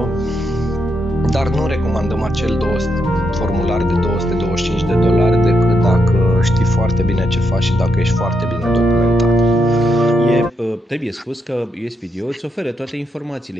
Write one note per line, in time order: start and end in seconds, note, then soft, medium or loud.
0.00 1.30 D#1 medium
0.00 1.30 D#2 medium
0.00 1.30 G4 medium
0.04 0.23 G3 medium
0.25 0.44 D#3 soft
0.47 0.66 A#2 medium
0.68 0.88 A#3 medium
0.90 1.09 G3 medium
1.11 1.30 D#3 medium
1.32 3.02 D#1 medium
1.32 3.03 D#2 medium
1.32 2.59 G4 loud
1.54 1.74 C4 medium
1.75 1.96 G3 medium
1.97 2.17 D#3 medium
2.19 2.39 C3 medium
2.39 2.60 C4 medium
2.62 2.82 G3 medium
2.62 3.00 C5 loud
2.83 3.03 D#3 medium
3.06 3.93 F1 medium
3.06 3.93 F2 medium
3.06 3.93 A#4 loud
3.29 3.49 D4 medium
3.51 3.71 F4 medium
3.73 3.93 F3 medium
3.95 4.86 F1 medium
3.95 4.86 F2 medium
3.95 4.86 A4 medium
4.18 4.39 F4 medium
4.42 4.63 F3 soft
4.65 4.85 D#3 soft
4.88 6.75 A#1 medium
4.88 8.13 A#2 medium
4.88 5.81 F3 soft
4.88 5.81 F4 medium
4.88 5.81 A4 loud
5.83 8.13 F1 medium
5.83 8.13 F2 medium
5.83 8.13 A#4 medium
6.77 8.13 A#1 medium
8.17 8.57 D#5 medium
8.63 9.52 A#1 medium
8.63 9.52 A#2 medium
8.63 10.40 A#3 soft
8.63 10.40 F4 soft
8.63 9.95 D5 medium
9.55 10.41 D3 medium
10.00 10.38 D5 medium
10.44 10.50 A1 medium
10.44 10.50 A2 medium
10.44 10.50 C4 soft
10.44 10.50 F4 soft
10.44 10.50 C5 medium